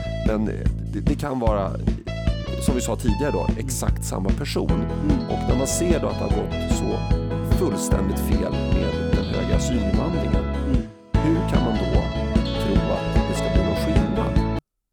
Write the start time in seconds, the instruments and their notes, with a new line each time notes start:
Already playing: lead electric guitar E5
0.05 fingered electric bass A1, open hi-hat
0.26 fingered electric bass G#1, kick, snare, closed hi-hat
0.46 fingered electric bass A1, open hi-hat
0.66 kick, closed hi-hat
0.86 open hi-hat
1.07 kick, snare, closed hi-hat
1.27 open hi-hat
1.47 fingered electric bass A1, kick, closed hi-hat
1.68 open hi-hat
1.87 kick, snare, closed hi-hat
2.07 fingered electric bass A1, lead electric guitar E5, open hi-hat
2.27 lead electric guitar D5, kick, closed hi-hat
2.47 fingered electric bass B1, lead electric guitar C#5, open hi-hat
2.68 fingered electric bass B1, kick, snare, closed hi-hat
2.88 fingered electric bass G#1, open hi-hat
3.08 fingered electric bass A1, lead electric guitar A5, kick, closed hi-hat
3.28 fingered electric bass A1, open hi-hat
3.48 fingered electric bass G#1, kick, snare, closed hi-hat
3.68 fingered electric bass A1, open hi-hat
3.88 kick, closed hi-hat
4.08 open hi-hat
4.29 kick, snare, closed hi-hat
4.49 open hi-hat
4.68 fingered electric bass E1, steel-string acoustic guitar E2 B2 E3 G#3 B3 E4, upright piano E4 G#4 B4, kick, closed hi-hat
4.89 steel-string acoustic guitar E3 G#3 B3 E4, upright piano E4 G#4 B4, open hi-hat
5.09 clean electric guitar D4, upright piano E4 G#4 B4, kick, snare, closed hi-hat
5.20 clean electric guitar E4
5.29 fingered electric bass E1, steel-string acoustic guitar E3 G#3 B3 E4, upright piano E4 G#4 C#5, lead electric guitar F#5, open hi-hat
5.49 clean electric guitar B3, upright piano E4 G#4 B4, lead electric guitar E5, kick, closed hi-hat
5.69 fingered electric bass F#1, steel-string acoustic guitar E3 G#3 B3 E4, upright piano E4 G#4 C#5, open hi-hat
5.90 fingered electric bass F#1, steel-string acoustic guitar E3 G#3 B3 E4, upright piano E4 G#4 B4, lead electric guitar E5, kick, snare, closed hi-hat
6.10 fingered electric bass F#1, steel-string acoustic guitar E3 G#3 B3 E4, upright piano E4 G#4 C#5, lead electric guitar G#5, open hi-hat
6.30 fingered electric bass E1, steel-string acoustic guitar E2 B2 E3 G#3 B3 E4, upright piano E4 G#4 B4, lead electric guitar F#5, kick, closed hi-hat
6.50 fingered electric bass E1, steel-string acoustic guitar E3 G#3 B3 E4, upright piano E4 G#4 B4, lead electric guitar E5, open hi-hat
6.70 fingered electric bass F#1, upright piano E4 G#4 B4, clean electric guitar E4, lead electric guitar G#5, kick, snare, closed hi-hat
6.90 fingered electric bass G#1, steel-string acoustic guitar E3 G#3 B3 E4, upright piano E4 G#4 D5, open hi-hat
7.10 clean electric guitar B3, upright piano E4 G#4 B4, kick, closed hi-hat
7.30 steel-string acoustic guitar E3 G#3 B3 E4, upright piano E4 G#4 B4, open hi-hat
7.50 steel-string acoustic guitar E3 G#3 B3 E4, upright piano E4 G#4 B4, kick, snare, closed hi-hat
7.71 steel-string acoustic guitar E3 G#3 B3 E4, upright piano E4 G#4 B4, open hi-hat
7.91 fingered electric bass C#2, steel-string acoustic guitar C#3 E3 G#3 B3 E4, upright piano C#4 E4 B4, kick, closed hi-hat
8.11 steel-string acoustic guitar B3 E4, upright piano C#4 E4 F#4, open hi-hat
8.15 steel-string acoustic guitar G#3
8.32 upright piano C#4 E4 B4, clean electric guitar E4, kick, snare, closed hi-hat
8.51 fingered electric bass C#2, steel-string acoustic guitar G#3 B3 E4, upright piano C#4 E4 G#4, lead electric guitar C#5, open hi-hat
8.72 clean electric guitar B3, upright piano C#4 E4 C#5, kick, closed hi-hat
8.82 lead electric guitar B4
8.92 fingered electric bass E2, steel-string acoustic guitar G#3 B3 E4, upright piano C#4 E4 B4, open hi-hat
9.12 fingered electric bass E2, steel-string acoustic guitar E3 G#3 B3 E4, clean electric guitar A3, upright piano C#4 E4 B4, lead electric guitar B4, kick, snare, closed hi-hat
9.23 clean electric guitar B3
9.32 fingered electric bass B1, steel-string acoustic guitar G#3 B3 E4, upright piano C#4 E4 B4, lead electric guitar E5, open hi-hat
9.53 fingered electric bass C#2, steel-string acoustic guitar C#3 E3 G#3 B3 E4, upright piano C#4 E4 B4, kick, closed hi-hat
9.73 fingered electric bass C#2, steel-string acoustic guitar G#3 B3 E4, upright piano C#4 E4 B4, open hi-hat
9.93 fingered electric bass B1, upright piano C#4 E4 F#4, clean electric guitar E4, kick, snare, closed hi-hat
10.13 fingered electric bass C#2, steel-string acoustic guitar G#3 B3 E4, upright piano C#4 E4 B4, open hi-hat
10.33 clean electric guitar B3, upright piano C#4 E4 B4, kick, closed hi-hat
10.53 steel-string acoustic guitar G#3 B3 E4, upright piano C#4 E4 B4, open hi-hat
10.74 kick, crash
11.14 fingered electric bass A1, steel-string acoustic guitar A2 E3 A3 C#4 E4, upright piano C#4 E4 A4, string machine C#5 A5 E6, kick, crash
11.34 steel-string acoustic guitar A3 C#4 E4, upright piano C#4 E4 A4, open hi-hat
11.54 steel-string acoustic guitar A2 E3 A3 C#4 E4, upright piano C#4 E4 A4, lead electric guitar F#5, kick, snare, closed hi-hat
11.74 fingered electric bass B1, clean electric guitar C#4, upright piano C#4 E4 G#4, lead electric guitar E5, open hi-hat
11.94 steel-string acoustic guitar E3 A3 C#4 E4, upright piano C#4 E4 A4, lead electric guitar E5, kick, closed hi-hat
12.14 fingered electric bass C#2, steel-string acoustic guitar A3 C#4 E4, upright piano C#4 E4 A4, open hi-hat
12.34 fingered electric bass B1, steel-string acoustic guitar A2 E3 A3 C#4 E4, clean electric guitar B3, upright piano C#4 E4 B4, lead electric guitar C#5, kick, snare, closed hi-hat
12.45 clean electric guitar C#4
12.54 fingered electric bass G#1, steel-string acoustic guitar A3 C#4 E4, upright piano C#4 E4 A4, lead electric guitar C#5, open hi-hat
12.75 fingered electric bass A1, steel-string acoustic guitar A2 E3 A3 C#4 E4, upright piano C#4 E4 A4, kick, closed hi-hat
12.95 steel-string acoustic guitar A3 C#4 E4, upright piano C#4 E4 G#4, open hi-hat
13.06 fingered electric bass A1
13.15 steel-string acoustic guitar A2 E3 A3 C#4 E4, upright piano C#4 E4 G#4, kick, snare, closed hi-hat
13.35 upright piano C#4 E4 A4, clean electric guitar C#4, lead electric guitar E5, open hi-hat
13.55 fingered electric bass E2, steel-string acoustic guitar E3 A3 C#4 E4, upright piano C#4 E4 A4, lead electric guitar E5, kick, closed hi-hat
13.75 fingered electric bass C#2, steel-string acoustic guitar A3 C#4 E4, upright piano C#4 E4 B4, open hi-hat
13.95 fingered electric bass A1, steel-string acoustic guitar A2 E3 A3 C#4 E4, upright piano C#4 E4 G#4, kick, snare, closed hi-hat
14.15 fingered electric bass B1, steel-string acoustic guitar A3 C#4 E4, upright piano C#4 E4 A4, open hi-hat
14.35 fingered electric bass A1, steel-string acoustic guitar A2 E3 A3 C#4 E4, upright piano C#4 E4 A4, kick, closed hi-hat
14.55 upright piano C#4, steel-string acoustic guitar E4